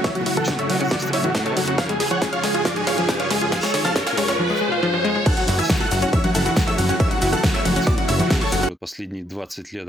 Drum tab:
CC |----------------|----------------|----------------|x---------------|
HH |xxoxxxoxxxoxxxox|xxoxxxoxxxoxxxox|xxoxxxox--------|xxoxxxoxxxoxxxox|
SH |----------------|----------------|----------------|x-xxx-xxx-xxx-xx|
SD |o---o---o---o---|o-o-o-o-o-o-o-o-|oooooooo--------|----o-------o---|
CG |---------o-----o|-o---------o-o--|----------------|--------oo---o--|
BD |o---o---o---o---|o---o---o---o---|o---o-----------|o---o---o---o---|

CC |----------------|
HH |xxoxxxoxxxoxxxox|
SH |x-xxx-xxx-xxx-xx|
SD |----o-------o---|
CG |------o----o----|
BD |o---o---o---o---|